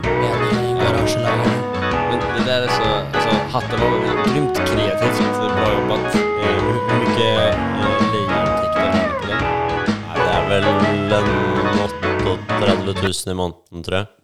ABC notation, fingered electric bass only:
X:1
M:4/4
L:1/8
Q:"Swing" 1/4=128
K:Bmix
V:1 name="Fingered electric bass" clef=bass
B,,,2 D,, F,, G,, A,, G,, F,, | E,,,2 G,,, B,,, C,, =D,, C,, A,,, | B,,,2 D,, F,, G,, A,, G,, F,, | B,,,2 D,, F,, G,, A,, G,, F,, |
F,,,2 ^A,,, C,, D,, E,, D,, D,, | E,,,2 G,,, B,,, C,, =D,, C,, B,,, | B,,,2 D,, F,, G,, A,, G,, F,, |]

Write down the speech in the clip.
med de garasjelagrene. Men det der är så, alltså hatten av, det grymt kreativt, bra jobbat. Eh, hvor hur mycket eh, leieinntekter har ni på den? Nei, det er vel en 38 000 i måneden, tror jeg.